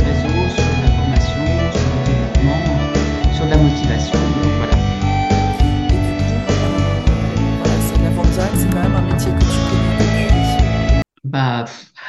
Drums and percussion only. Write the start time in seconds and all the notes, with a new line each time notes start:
0.00 ride
0.29 ride
0.58 snare, ride
0.87 kick, ride
1.16 kick, ride
1.46 ride
1.75 snare, ride
2.06 ride
2.35 kick, ride
2.66 ride
2.95 snare, ride
3.24 kick, ride
3.54 kick, ride
3.83 ride
4.13 snare, ride
4.43 ride
4.72 kick, ride
5.01 ride
5.30 snare, ride
5.60 kick, ride
5.89 kick, ride
6.19 ride
6.49 snare, ride
6.78 ride
7.07 kick, ride
7.37 ride
7.65 snare, ride
7.95 kick, ride
8.24 kick, snare
8.39 snare
8.53 high tom
8.69 high tom
8.83 mid tom
8.97 mid tom
9.11 floor tom
9.26 floor tom
9.40 kick, crash, shaker
9.58 shaker
9.69 ride, shaker
10.00 snare, ride, shaker
10.17 shaker
10.29 kick, ride, shaker
10.59 kick, ride, shaker
10.75 shaker
10.89 kick, ride, shaker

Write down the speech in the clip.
réseaux sur de la formation, sur du développement euh, sur de la motivation. Donc voilà. Et du coup, euh, voilà, la vente directe, c'est quand même un métier que tu connais depuis. Bah,